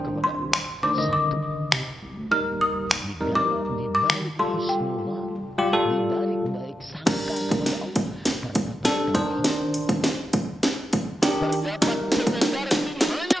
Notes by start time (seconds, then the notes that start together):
Already playing: C2 D#3 D4 C5 G5
0.24 C2 C6
0.53 C6, finger snap
0.83 D2 D#3 D4 C5 D6
0.98 D3 D#3 D#5
1.13 C2 D6
1.72 C3, finger snap
2.02 C2
2.17 D2
2.31 D#2 G3 D#4 A#4 F6
2.61 D#2 D#6
2.91 finger snap
3.20 F2 G3 D#4 A#4
3.35 G3 D#4 A#4 D6
3.50 D#2
3.95 D6
4.10 D#3, finger snap
4.39 F1 G3 F4 A4 C6
4.54 D#1
4.69 G5
5.58 G3 F4 G4
5.73 G3 F4 A4
7.06 G3 D4 A#4, kick, snare, closed hi-hat, crash
7.36 closed hi-hat
7.51 kick, closed hi-hat
7.66 snare, closed hi-hat
7.96 kick, closed hi-hat
8.25 snare, closed hi-hat
8.55 kick, closed hi-hat
8.85 G3 D4 A4, snare, closed hi-hat
9.14 D#3 D4 C5, kick, closed hi-hat
9.44 snare, closed hi-hat
9.74 closed hi-hat
9.89 kick, closed hi-hat
10.04 snare, closed hi-hat
10.33 kick, closed hi-hat
10.63 snare, closed hi-hat
10.93 kick, closed hi-hat
11.22 D#3 D4 G4, snare, closed hi-hat
11.52 closed hi-hat
11.82 G3 D#4 A#4, kick, snare, closed hi-hat
12.12 snare, closed hi-hat
12.27 kick, closed hi-hat
12.41 snare, closed hi-hat
12.71 kick, snare, closed hi-hat
13.01 snare, closed hi-hat